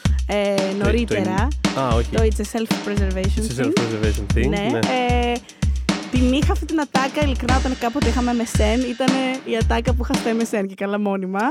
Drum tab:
CC |----------------|----------------|----------------|--------x---x---|
HH |xxxxxxxxxxxxxxox|xxxxxxxxxxxxxxox|xxxxxxxxxxxxxxox|xxxxxxxx--------|
SD |----o-------o---|----o-------o---|----o-------o---|----o---o---o---|
BD |o-----o---o---o-|o-----o-o-----o-|o-----o---o---o-|o-----o-o---o---|

CC |x---------------|
HH |x-x-x-x-x-x-x-x-|
SD |----o-------o---|
BD |o-------o-o-----|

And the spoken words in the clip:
Ε, Το- νωρίτερα. το- Α, όχι. Το It's a self-preservation It's a thing. self-preservation thing. Ναι. ναι. Ε, την είχα αυτή την ατάκα, ειλικρινά, όταν κάποτε είχαμε MSN. Ήταν η ατάκα που είχα στο MSN και καλά μόνιμα.